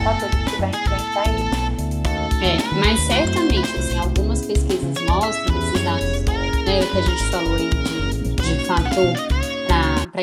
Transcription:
Already playing: F#1 A3 B3 E4 A4 G#5
0.20 closed hi-hat
0.32 F#1, kick, closed hi-hat
0.45 B4, muted fingered electric bass stroke, snare
0.59 F#2, closed hi-hat
0.73 G#4, closed hi-hat
0.85 A1 A4, kick, closed hi-hat
0.99 closed hi-hat
1.12 closed hi-hat
1.25 A1 A3 B3 E4 A4, kick, closed hi-hat
1.38 closed hi-hat
1.51 B1, snare
1.78 D2, closed hi-hat
1.91 closed hi-hat
2.04 D#2 A3 C#4 D#4 F#4 A4, kick, closed hi-hat
2.31 kick, closed hi-hat
2.44 D#2, closed hi-hat
2.58 B4, muted fingered electric bass stroke, snare
2.71 D#3
2.84 kick, closed hi-hat
2.97 D#2, closed hi-hat
3.10 D2 A3 C4 E4 F#4 C5, closed hi-hat
3.24 F#2
3.36 A3 C4 E4 F4, closed hi-hat
3.44 F#4
3.50 D2, kick, closed hi-hat
3.57 B4
3.64 C5, snare
3.76 C2, closed hi-hat
3.90 B1, closed hi-hat
4.02 C2, closed hi-hat
4.15 C#2 B3 C#4 E4 G#4, kick, closed hi-hat
4.43 closed hi-hat
4.55 C#2, kick, snare, closed hi-hat
4.69 muted fingered electric bass stroke, snare
4.82 C#3
4.95 C#5, closed hi-hat
5.08 E2 D5, kick, closed hi-hat
5.21 E5, closed hi-hat
5.35 closed hi-hat
5.47 E2 B3 C#4 E4 G4 B4, kick, closed hi-hat
5.54 G#4
5.61 closed hi-hat
5.75 F#2 C#5, snare
5.87 closed hi-hat
6.01 F1, closed hi-hat
6.13 closed hi-hat
6.26 F#1 A#3 C#4 E4 G#4 A#4, kick, closed hi-hat
6.53 kick, closed hi-hat
6.66 F#1, closed hi-hat
6.79 B4, muted fingered electric bass stroke, snare
6.93 F#2
7.06 A#4, kick, closed hi-hat
7.19 G#1, closed hi-hat
7.32 closed hi-hat
7.45 F#1, closed hi-hat
7.58 A#3 C#4 E4 G#4, closed hi-hat
7.71 A#1, kick, closed hi-hat
7.86 snare
7.99 F#1
8.12 A1, closed hi-hat
8.25 A#1, closed hi-hat
8.38 B1 A#3 C#4 D#4 F#4 C#5, kick, closed hi-hat
8.65 closed hi-hat
8.77 B1, kick, snare, closed hi-hat
8.86 F#5
8.91 F5, muted fingered electric bass stroke, snare
9.03 B2
9.15 D5 D#5, closed hi-hat
9.30 C#2 C#5, kick, closed hi-hat
9.43 closed hi-hat
9.69 C#2 A#3 C#4 D#4 F#4, kick, closed hi-hat
9.83 closed hi-hat
9.95 D#2, snare

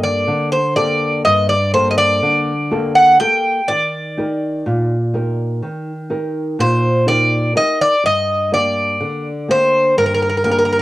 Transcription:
Already playing: G2 A#3 G4 A4
0.03 D5
0.27 D3
0.52 C5
0.76 A#3 G4 A4 D5
1.25 G2 D#5
1.49 D5
1.73 A#3 G4 A4 C5
1.91 D#5
1.98 D5
2.23 D3
2.71 A#3 G4 A4
2.95 F#5
3.20 A#3 G4 A4 G5
3.68 D#3 D5
4.17 D#4 G4 A#4
4.66 A#2
5.14 D#4 G4 A#4
5.62 D#3
6.10 D#4 G4 A#4
6.59 A#2 C5
7.07 D#4 G4 A#4 D5
7.55 D#4 G4 A#4 D#5
7.82 D5
8.04 G2 D#5
8.52 A#3 D4 G4 D5
9.00 D3
9.48 A#3 D4 G4 C5
9.97 G2 A#4
10.06 A#4
10.14 A#4
10.22 A#4
10.29 A#4
10.37 A#4
10.44 A#3 D4 G4 A#4
10.51 A#4
10.58 A#4
10.65 A#4
10.72 A#4

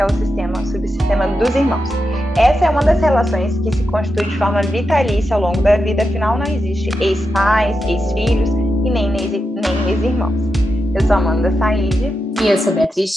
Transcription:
Already playing: G#3 B3 C#4 E4
0.07 F#1 G#3 B3 C#4, kick, closed hi-hat
0.11 E4
0.55 closed hi-hat
1.00 F#1 D#4 F#4, kick, closed hi-hat
1.22 E4 G#4
1.44 D2 G3 A3 C4 F#4 A4, finger snap, closed hi-hat
1.49 D4
1.55 E4
1.67 G4 B4
1.90 C2 A4 C5, closed hi-hat
2.13 B4 D5
2.35 C#2, kick, closed hi-hat
2.81 D2 G3 A3 C4, kick, closed hi-hat
2.85 F#4
3.27 closed hi-hat
3.72 E2, kick, closed hi-hat
4.17 G3 A3 C4, finger snap, closed hi-hat
4.22 C#4
4.28 D4
4.63 closed hi-hat
5.08 C#2, kick, closed hi-hat
5.53 D2 G3 A3 C4, kick, closed hi-hat
5.58 G4
6.00 closed hi-hat
6.45 D2, closed hi-hat
6.89 G3 A3 C4, finger snap, closed hi-hat
6.94 E4
7.36 B1 C5 F#5 A5, closed hi-hat
7.61 B4 E5
7.81 A#1 A4 D5 E5, closed hi-hat
8.06 G4 C5
8.26 B1 A3 C#4 D4, kick, closed hi-hat
8.31 E4
9.19 C#2, closed hi-hat
9.63 C#2 A3 C#4 D4, clap, closed hi-hat
9.68 E4
10.54 A#1, kick, closed hi-hat
10.99 B1 A3 C#4 D4, kick, closed hi-hat
11.04 F#4
11.91 B1, kick, closed hi-hat
12.36 B1 A3 C#4 D4 F#4, clap, closed hi-hat

